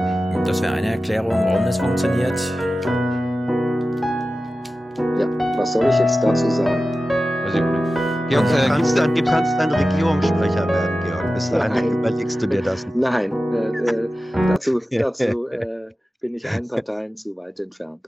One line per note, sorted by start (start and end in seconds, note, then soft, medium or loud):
0.00 0.33 F#2 soft
0.00 1.31 F#5 medium
0.35 1.28 D#3 soft
0.35 1.28 B3 soft
0.35 1.28 F#4 soft
1.30 1.79 F#2 soft
1.30 1.55 E5 soft
1.55 1.80 D#5 soft
1.79 2.84 C#3 soft
1.79 2.85 A#3 soft
1.79 2.85 F#4 soft
1.79 2.05 B4 soft
2.03 2.31 C#5 soft
2.30 2.58 B4 soft
2.58 2.88 A#4 soft
2.85 3.44 B2 soft
2.85 4.03 B4 medium
3.48 4.95 D#3 soft
3.48 4.95 B3 soft
3.48 4.95 F#4 soft
4.02 5.41 G#5 medium
4.98 5.79 D#3 soft
4.98 5.80 B3 soft
4.98 5.80 F#4 soft
5.40 5.83 F#5 medium
5.81 6.24 B2 soft
5.81 6.67 E5 medium
6.26 7.52 E3 soft
6.26 7.52 B3 soft
6.26 7.52 G4 soft
6.66 7.11 D#5 medium
7.10 7.97 C#5 medium
7.54 8.35 E3 soft
7.54 8.35 B3 soft
7.54 8.36 G4 soft
7.96 8.36 B4 medium
8.33 8.78 B2 soft
8.38 9.27 B4 medium
8.82 9.70 D#3 soft
8.82 9.70 B3 soft
8.82 9.70 F#4 soft
9.27 9.74 F#5 medium
9.73 10.21 F#2 medium
9.73 10.70 D#5 medium
10.22 11.18 E3 soft
10.22 11.18 A#3 soft
10.22 11.18 G#4 soft
10.69 11.21 C#5 medium
11.20 11.71 B2 soft
11.20 12.76 B4 soft
11.73 13.27 D#3 soft
11.73 13.27 B3 soft
11.73 13.28 F#4 soft
13.31 14.34 D#3 soft
13.31 14.34 B3 soft
13.31 14.34 F#4 soft
14.34 14.56 D#2 soft
14.34 14.56 F#3 medium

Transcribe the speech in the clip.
Das wäre eine Erklärung, warum das funktioniert. Ja, was soll ich jetzt dazu sagen? Weiß ich auch nicht. Georg, also, du, kannst ein, du kannst ein Regierungssprecher werden, Georg. Bis dahin Nein. überlegst du dir das nicht. Nein, äh, äh, dazu, dazu äh, bin ich allen Parteien zu weit entfernt.